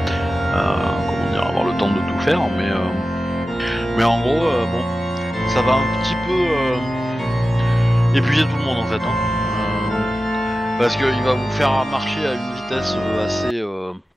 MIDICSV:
0, 0, Header, 1, 2, 480
1, 0, Start_track
1, 0, Key_signature, -5, "minor"
1, 0, Tempo, 975610
1, 1707, Time_signature, 4, 2, 24, 8
1, 1707, Tempo, 930233
1, 3627, Tempo, 904977
1, 5067, Tempo, 934579
1, 6916, End_track
2, 0, Start_track
2, 0, Title_t, "Pipe organ"
2, 0, Program_c, 0, 19
2, 0, Note_on_c, 0, 29, 53
2, 0, Note_on_c, 0, 41, 60
2, 0, Note_on_c, 0, 58, 48
2, 0, Note_on_c, 0, 61, 48
2, 0, Note_on_c, 0, 70, 46
2, 0, Note_on_c, 0, 77, 94
2, 729, Note_off_c, 0, 29, 0
2, 729, Note_off_c, 0, 41, 0
2, 729, Note_off_c, 0, 61, 0
2, 730, Note_off_c, 0, 58, 0
2, 730, Note_off_c, 0, 70, 0
2, 747, Note_on_c, 0, 29, 52
2, 748, Note_on_c, 0, 41, 54
2, 748, Note_on_c, 0, 57, 46
2, 748, Note_on_c, 0, 60, 46
2, 748, Note_on_c, 0, 72, 44
2, 1206, Note_off_c, 0, 77, 0
2, 1685, Note_off_c, 0, 29, 0
2, 1686, Note_off_c, 0, 41, 0
2, 1686, Note_off_c, 0, 57, 0
2, 1686, Note_off_c, 0, 60, 0
2, 1686, Note_off_c, 0, 72, 0
2, 1705, Note_on_c, 0, 34, 73
2, 1705, Note_on_c, 0, 46, 66
2, 1707, Note_on_c, 0, 70, 71
2, 1707, Note_on_c, 0, 77, 75
2, 1707, Note_on_c, 0, 82, 99
2, 2174, Note_off_c, 0, 34, 0
2, 2174, Note_off_c, 0, 46, 0
2, 2176, Note_off_c, 0, 70, 0
2, 2176, Note_off_c, 0, 77, 0
2, 2176, Note_off_c, 0, 82, 0
2, 2186, Note_on_c, 0, 41, 71
2, 2187, Note_on_c, 0, 82, 78
2, 2187, Note_on_c, 0, 85, 97
2, 2188, Note_on_c, 0, 73, 83
2, 2650, Note_off_c, 0, 41, 0
2, 2650, Note_off_c, 0, 82, 0
2, 2650, Note_off_c, 0, 85, 0
2, 2651, Note_off_c, 0, 73, 0
2, 2665, Note_on_c, 0, 45, 71
2, 2665, Note_on_c, 0, 72, 75
2, 2665, Note_on_c, 0, 84, 110
2, 2666, Note_on_c, 0, 33, 66
2, 2667, Note_on_c, 0, 81, 79
2, 3131, Note_off_c, 0, 45, 0
2, 3132, Note_off_c, 0, 33, 0
2, 3146, Note_on_c, 0, 48, 64
2, 3366, Note_off_c, 0, 72, 0
2, 3366, Note_off_c, 0, 84, 0
2, 3367, Note_off_c, 0, 81, 0
2, 3386, Note_on_c, 0, 87, 103
2, 3387, Note_on_c, 0, 75, 79
2, 3590, Note_off_c, 0, 75, 0
2, 3590, Note_off_c, 0, 87, 0
2, 3612, Note_off_c, 0, 48, 0
2, 3623, Note_on_c, 0, 46, 72
2, 3624, Note_on_c, 0, 34, 67
2, 3624, Note_on_c, 0, 73, 81
2, 3624, Note_on_c, 0, 82, 75
2, 3624, Note_on_c, 0, 85, 105
2, 4092, Note_off_c, 0, 34, 0
2, 4092, Note_off_c, 0, 46, 0
2, 4106, Note_on_c, 0, 41, 72
2, 4326, Note_off_c, 0, 73, 0
2, 4326, Note_off_c, 0, 82, 0
2, 4326, Note_off_c, 0, 85, 0
2, 4344, Note_on_c, 0, 85, 103
2, 4345, Note_on_c, 0, 73, 83
2, 4550, Note_off_c, 0, 73, 0
2, 4550, Note_off_c, 0, 85, 0
2, 4572, Note_off_c, 0, 41, 0
2, 4583, Note_on_c, 0, 84, 113
2, 4584, Note_on_c, 0, 45, 71
2, 4584, Note_on_c, 0, 81, 86
2, 4585, Note_on_c, 0, 33, 76
2, 4586, Note_on_c, 0, 72, 84
2, 5050, Note_off_c, 0, 45, 0
2, 5050, Note_off_c, 0, 84, 0
2, 5051, Note_off_c, 0, 33, 0
2, 5051, Note_off_c, 0, 81, 0
2, 5052, Note_off_c, 0, 72, 0
2, 5061, Note_on_c, 0, 81, 106
2, 5062, Note_on_c, 0, 57, 70
2, 5064, Note_on_c, 0, 69, 78
2, 5064, Note_on_c, 0, 77, 81
2, 5537, Note_off_c, 0, 81, 0
2, 5538, Note_off_c, 0, 57, 0
2, 5539, Note_off_c, 0, 69, 0
2, 5539, Note_off_c, 0, 77, 0
2, 5552, Note_on_c, 0, 32, 73
2, 5552, Note_on_c, 0, 44, 76
2, 5552, Note_on_c, 0, 86, 110
2, 5554, Note_on_c, 0, 74, 92
2, 5554, Note_on_c, 0, 82, 88
2, 6017, Note_off_c, 0, 32, 0
2, 6017, Note_off_c, 0, 44, 0
2, 6017, Note_off_c, 0, 86, 0
2, 6018, Note_off_c, 0, 74, 0
2, 6018, Note_off_c, 0, 82, 0
2, 6033, Note_on_c, 0, 56, 70
2, 6035, Note_on_c, 0, 77, 91
2, 6035, Note_on_c, 0, 86, 94
2, 6035, Note_on_c, 0, 89, 119
2, 6492, Note_off_c, 0, 56, 0
2, 6493, Note_off_c, 0, 77, 0
2, 6493, Note_off_c, 0, 86, 0
2, 6493, Note_off_c, 0, 89, 0
2, 6506, Note_on_c, 0, 30, 65
2, 6506, Note_on_c, 0, 42, 70
2, 6506, Note_on_c, 0, 87, 111
2, 6507, Note_on_c, 0, 75, 81
2, 6507, Note_on_c, 0, 82, 83
2, 6916, Note_off_c, 0, 30, 0
2, 6916, Note_off_c, 0, 42, 0
2, 6916, Note_off_c, 0, 75, 0
2, 6916, Note_off_c, 0, 82, 0
2, 6916, Note_off_c, 0, 87, 0
2, 6916, End_track
0, 0, End_of_file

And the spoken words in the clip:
comment dire, avoir le temps de tout faire, mais, mais en gros, bon, ça va un petit peu épuiser tout le monde en fait, hein, parce qu'il va vous faire marcher à une vitesse assez, une